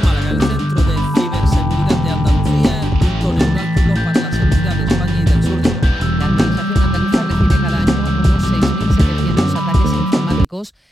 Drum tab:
HH |o-o-o-o-o-o-o-o-|o-o-o-o-o-o-o-o-|o-o-o-o-o-o-o-o-|o-o-o-o-o-o-o-o-|
SD |----o-------o---|----o-------o---|---oo-------o---|----o-------o---|
BD |o-------o------o|o-------o------o|o-------o------o|o-------o-----o-|

HH |o-o-o-o-o-o-o-o-|o-o-o-o-o-o-o-o-|o-o-o-o-o-o-o-o-|
SD |----o-------o---|---oo-------o---|---oo-------o---|
BD |--------o------o|o-------o------o|o-------o------o|